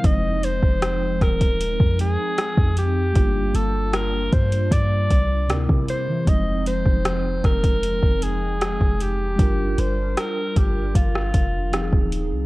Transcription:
<<
  \new Staff \with { instrumentName = "Alto saxophone" } { \time 4/4 \key f \dorian \tempo 4 = 77 ees''8 c''4 bes'4 aes'4 g'8~ | g'8 a'8 bes'8 c''8 d''4 r8 c''8 | ees''8 c''4 bes'4 aes'4 g'8~ | g'8 c''8 bes'8 g'8 f'4. r8 | }
  \new Staff \with { instrumentName = "Tine electric piano" } { \time 4/4 \key f \dorian <f aes c' ees'>1 | <g bes d' f'>2. <c c' d' e' bes'>4 | <f aes c' ees'>1 | <g d' f' bes'>2. <f c' ees' g' aes'>4 | }
  \new Staff \with { instrumentName = "Analog synth pad" } { \time 4/4 \key f \dorian <f aes c' ees'>1 | <g bes d' f'>2. <c bes e'>4 | <f aes c' ees'>1 | <g d' f' bes'>2. <f c' ees' aes'>4 | }
  \new Staff \with { instrumentName = "808-style bass" } { \clef bass \time 4/4 \key f \dorian f,,8. f,,8. ees,,8. f,8 r8 f,8. | g,,8 g,,4 g,8 g,8 c,8 d,16 c8 e16 | f,,8. f,,8. f,,8. f,,4 f,,8. | g,,8 g,,8 r8 g,,8 g,,8 f,,8. ees,,8 c,16 | }
  \new DrumStaff \with { instrumentName = "Drums" } \drummode { \time 4/4 <hh bd>8 hh16 bd16 <hh ss>8 <hh bd ss>16 <hh bd>16 hh16 bd16 hh8 <hh ss>16 bd16 hh8 | <hh bd>8 hh8 <hh ss>8 <hh bd>16 hh16 <hh bd>8 <hh bd>8 <hh ss>16 bd16 hh8 | <hh bd>8 hh16 bd16 <hh ss>8 <hh bd ss>16 <hh bd>16 hh16 bd16 hh8 <hh ss>16 bd16 hh8 | <hh bd>8 hh8 <hh ss>8 <hh bd>8 <hh bd>16 ss16 <hh bd>8 <hh ss>16 bd16 hh8 | }
>>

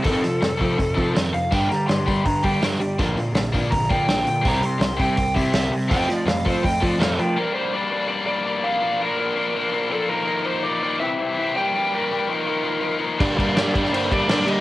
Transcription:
<<
  \new Staff \with { instrumentName = "String machine" } { \time 4/4 \key g \minor \tempo 4 = 164 r1 | r1 | r1 | r1 |
r1 | r1 | r1 | r1 |
r1 | <bes' d'' g'' d'''>1 | }
  \new Staff \with { instrumentName = "Lead electric guitar" } { \time 4/4 \key g \minor << { a'2. r8 f''8 | g''8 bes''8 c'''4 bes''8 g''8 r4 | r2 bes''8 g''4 g''8 | bes''8 c'''4 g''4 e''4 r8 |
g''8 d''8 f''8 c''8 g''8 d''8 f''8 g''8 | r1 | r1 | r1 |
r1 | r1 | } \\ { r1 | r1 | r1 | r1 |
r2. a'8 bes'8~ | bes'8 c''8 d''4 d''8 d''4 f''8~ | f''8 bes'2~ bes'8 a'8 bes'8~ | bes'8 c''8 d''4 e''8 e''4 g''8~ |
g''8 bes'2. r8 | d''4 d''4 c''8 d''4 ees''8 | } >> }
  \new Staff \with { instrumentName = "Overdriven electric guitar" } { \time 4/4 \key g \minor <f c' ees' a'>8 r4 <f c' ees' a'>8 r8 <f c' ees' a'>8 r4 | <bes d' g'>8 r4 <bes d' g'>8 r8 <bes d' g'>8 r4 | <f bes d'>8 r4 <f bes d'>8 r8 <f bes d'>8 r4 | <g c' e' g'>8 r4 <g c' e' g'>8 r8 <g c' e' g'>8 r4 |
<f c' f' a'>8 r4 <f c' f' a'>8 r8 <f c' f' a'>8 r4 | <g bes d'>8 <g bes d'>8 <g bes d'>8 <g bes d'>8 <g bes d'>8 <g bes d'>8 <g bes d'>8 <g bes d'>8 | <f bes d'>8 <f bes d'>8 <f bes d'>8 <f bes d'>8 <f bes d'>8 <f bes d'>8 <f bes d'>8 <f bes ees'>8 | <f bes ees'>8 <f bes ees'>8 <f bes ees'>8 <f bes ees'>8 <e c' e' g'>8 <e c' e' g'>8 <e c' e' g'>8 <g bes d' g'>8 |
<g bes d' g'>8 <g bes d' g'>8 <g bes d' g'>8 <f bes ees'>8 <f bes ees'>8 <f bes ees'>8 <f bes ees'>8 <f bes ees'>8 | <g bes d'>8 <g bes d'>8 <g bes d'>8 <g bes d'>8 <g bes d'>8 <g bes d'>8 <g bes d'>8 <g bes d'>8 | }
  \new Staff \with { instrumentName = "Overdriven electric guitar" } { \clef bass \time 4/4 \key g \minor <f, c ees>8 <f, c>8 <f, c>8 <f, c>8 <f, c>8 <f, c>8 <f, c ees>8 <f, c>8 | <g, d g>8 <g, d>8 <g, d>8 <g, d>8 <g, d>8 <g, d>8 <g, d g>8 <g, d>8 | <bes, d f>8 <bes, d>8 <bes, d>8 <bes, d>8 <bes, d>8 <bes, d>8 <bes, d f>8 <bes, d>8 | <c g c'>8 <c g>8 <c g>8 <c g>8 <c g>8 <c g>8 <c g c'>8 <c g>8 |
<f a c'>8 <f a>8 <f a>8 <f a>8 <f a>8 <f a>8 <f a c'>8 <f a>8 | r1 | r1 | r1 |
r1 | <g, d g bes d'>8 <g, d g bes d'>8 <g, d g bes d'>8 <g, d g bes d'>8 <g, d g bes d'>8 <g, d g bes d'>8 <g, d g bes d'>8 <g, d g bes d'>8 | }
  \new Staff \with { instrumentName = "Picked electric bass" } { \clef bass \time 4/4 \key g \minor f,8 f8 f,8 f8 f,8 f8 f,8 f,8 | g,8 g8 g,8 g8 g,8 g8 g,8 g8 | bes,,8 bes,8 bes,,8 bes,8 bes,,8 bes,8 bes,,8 bes,8 | c,8 c8 c,8 c8 c,8 c8 c,8 c8 |
f,8 f8 f,8 f8 f,8 f8 f,8 f8 | r1 | r1 | r1 |
r1 | g,8 g8 g,8 g16 r16 g,8 g8 g,8 g8 | }
  \new DrumStaff \with { instrumentName = "Drums" } \drummode { \time 4/4 <hho bd>8 <hho sn>8 <hho sn>8 <hho bd>8 <hho bd>8 <hho bd>8 <hho sn>8 hho8 | <hho bd>8 <hho sn>8 <hho sn>8 <hho bd>8 <hho bd>8 <hho bd>8 <hho sn>8 hho8 | <hho bd>8 hho8 <hho sn>8 <hho bd>8 <hho bd>8 <hho bd>8 <hho sn>8 hho8 | <hho bd>8 hho8 <hho sn>8 <hho bd>8 <hho bd>8 <hho bd>8 <hho sn>8 hho8 |
<hho bd>8 <hho sn>8 <hho sn>8 <hho bd>8 <hho bd>8 <hho bd>8 <hho sn>8 hho8 | r4 r4 r4 r4 | r4 r4 r4 r4 | r4 r4 r4 r4 |
r4 r4 r4 r4 | <cymc bd>8 <cymc bd>8 <cymc sn>8 <cymc bd>16 sn16 cymc8 <cymc bd>8 <cymc sn>8 cymc8 | }
>>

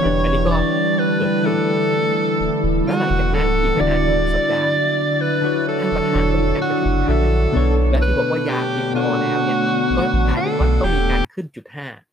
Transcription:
<<
  \new Staff \with { instrumentName = "Alto saxophone" } { \time 4/4 \key b \minor \tempo 4 = 64 cis''8 d''8 b'8 a'4 r8 fis'8 a'8 | d''4. b'8 a'4 fis'8 a'8 | r8 b'8 g'8 fis'4. a'8 g'8 | }
  \new Staff \with { instrumentName = "Synth keys" } { \time 4/4 \key b \minor <e d' e' g' b'>4. <e g e' b' d''>4.~ <e g e' b' d''>16 r8. | <d d' e' fis' d''>4.~ <d d' e' fis' d''>16 <d d' e' fis' cis''>8. <d d' e' fis' cis''>4 <d d' e' fis' e''>8 | <b, b d' a' cis''>4. <b, b d' a' cis''>4.~ <b, b d' a' cis''>16 r8. | }
  \new Staff \with { instrumentName = "Ambient pad" } { \time 4/4 \key b \minor << { <d e'>1~ | <d e'>1 | <d d'>1 | } \\ { <g a>2 b2 | <fis d'>1 | <a b>1 | } >> }
  \new Staff \with { instrumentName = "Sub bass" } { \clef bass \time 4/4 \key b \minor e,,8. r4. r16 d,,16 d,,16 r16 e,,16 cis,,8 | d,,8. r4. e,,16 e,,8 r16 fis,,16 ais,,8 | b,,8. r4. r16 a,,16 a,,16 r16 b,,16 dis,,8 | }
>>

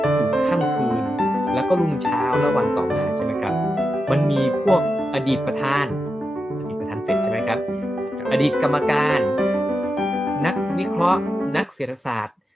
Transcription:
<<
  \new Staff \with { instrumentName = "Grand piano" } { \time 4/4 \key g \major \tempo 4 = 104 d''8 c''8 fis''4 a''8 g''4 a''8 | b'8 a'8 d''4 fis''8 e''8 d''8 c''8 | e''4 d''2~ d''8 r8 | e''8 d''4. c''8 b'8 a'8 c''8 |
d''4 g''2~ g''8 r8 | }
  \new Staff \with { instrumentName = "Grand piano" } { \time 4/4 \key g \major d16 a16 c'16 d'16 d16 a16 c'16 d'16 g16 b16 d'16 g'16 g16 b16 d'16 g'16 | d16 a16 c'16 fis'16 d16 a16 c'16 fis'16 e16 g16 b16 g'16 e16 g16 b16 g'16 | d16 a16 d'16 g'16 d16 a16 d'16 g'16 d16 a16 d'16 fis'16 d16 a16 d'16 fis'16 | g16 g'16 b16 g'16 g16 b16 g'16 b16 a16 fis'16 c'16 fis'16 a16 c'16 fis'16 c'16 |
g16 d'16 b16 d'16 g16 b16 d'16 b16 g16 cis'16 a16 cis'16 g16 a16 cis'16 a16 | }
>>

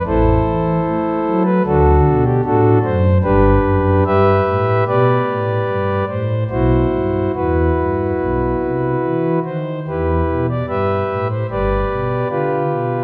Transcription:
<<
  \new Staff \with { instrumentName = "Pipe organ" } { \time 4/4 \key g \major \tempo 4 = 74 <e' a' c''>4.~ <e' a' c''>16 b'16 <d' fis' a'>8. g'16 <d' fis' a'>8 c''8 | <d' g' b'>4 <g' b' e''>4 <g' b' d''>4. c''8 | <e' fis' c''>4 <e' fis' b'>2~ <e' fis' b'>8 c''8 | <e' g' b'>8. d''16 <g' b' e''>8. c''16 <g' b' d''>4 <f' g' b'>4 | }
  \new Staff \with { instrumentName = "Pipe organ" } { \clef bass \time 4/4 \key g \major <a,, a,>8 e8 a8 fis8 <d, d>8 b,8 a,8 fis,8 | <g,, g,>8 fis,8 g,8 a,8 b,8 a,8 g,8 a,8 | <b,, b,>8 g,8 e,8 g,8 <b,, b,>8 c8 e8 dis8 | <e, e>8 b,8 g,8 a,8 <g,, g,>8 b,8 d8 b,8 | }
>>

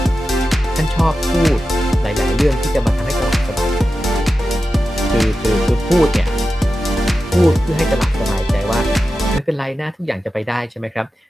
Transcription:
<<
  \new Staff \with { instrumentName = "String section" } { \time 4/4 \key f \major \tempo 4 = 128 <f' a' c'' a''>1~ | <f' a' c'' a''>1 | <f' bes' d'' g''>1~ | <f' bes' d'' g''>1 |
<g' c'' e'' a''>1 | }
  \new Staff \with { instrumentName = "Grand piano" } { \time 4/4 \key f \major a'8 g'16 r8 a'16 r8 d''8. d''8. a'8 | a'8 g'16 r8 a'16 r8 d''8. d''8. a'8 | bes'8 a'16 r8 bes'16 r8 d''8. d''8. bes'8 | bes'8 a'16 r8 bes'16 r8 d''8. d''8. bes'8 |
a'8 g'16 r8 a'16 r8 d''8. d''8. a'8 | }
  \new Staff \with { instrumentName = "Supersaw synth" } { \time 4/4 \key f \major <c' f' a'>8 <c' f' g'>16 r8 <c' f' a'>16 r8 <c' f' d''>8. <c' f' d''>8. <c' f' a'>8 | <c' f' a'>8 <c' f' g'>16 r8 <c' f' a'>16 r8 <c' f' d''>8. <c' f' d''>8. <c' f' a'>8 | <g bes d' f' bes'>8 <g bes d' f' a'>16 r8 <g bes d' f' bes'>16 r8 <g bes d' f' d''>8. <g bes d' f' d''>8. <g bes d' f' bes'>8 | <g bes d' f' bes'>8 <g bes d' f' a'>16 r8 <g bes d' f' bes'>16 r8 <g bes d' f' d''>8. <g bes d' f' d''>8. <g bes d' f' bes'>8 |
<g a c' e' a'>8 <g a c' e' g'>16 r8 <g a c' e' a'>16 r8 <g a c' e' d''>8. <g a c' e' d''>8. <g a c' e' a'>8 | }
  \new Staff \with { instrumentName = "Sub bass" } { \clef bass \time 4/4 \key f \major f,,8 f,,8. f,,8. f,,8. f,,8. f,,8 | f,,8 f,,8. f,,8. f,,8. f,,8. f,,8 | f,,8 f,,8. f,,8. f,,8. f,,8. f,,8 | f,,8 f,,8. f,,8. f,,8. f,,8. f,8 |
f,,8 f,,8. f,,8. f,,8. f,,8. f,,8 | }
  \new DrumStaff \with { instrumentName = "Drums" } \drummode { \time 4/4 <hh bd>16 hh16 hho16 hh16 <hc hh bd>16 hh16 hho16 hh16 <hh bd>16 hh16 hho16 hh16 <hc hh bd>16 hh16 hho16 hh16 | <hh bd>16 hh16 hho16 hh16 <hc hh bd>16 <hc hh>16 hho16 hh16 <hh bd>16 hh16 hho16 hh16 <hc hh bd>16 hh16 hho16 hh16 | <hh bd>16 hh16 hho16 hh16 <hc hh bd>16 hh16 hho16 hh16 <hh bd>16 hh16 hho16 hh16 <hc hh bd>16 hh16 hho16 hh16 | <hh bd>16 hh16 hho16 hh16 <hc hh bd>16 <hc hh>16 hho16 hh16 <hh bd>16 hh16 hho16 hh16 <hc hh bd>16 hh16 hho16 hh16 |
<hh bd>16 hh16 hho16 hh16 <hc hh bd>16 hh16 hho16 hh16 <hh bd>16 hh16 hho16 hh16 <hc hh bd>16 hh16 hho16 hh16 | }
>>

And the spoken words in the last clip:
ท่านชอบพูดหลาย ๆ เรื่องที่จะมาทำให้ตลาดสบายใจคือคือคือพูดเนี่ยพูดเพื่อให้ตลาดสบายใจว่าไม่เป็นไรนะทุกอย่างจะไปได้ใช่ไหมครับ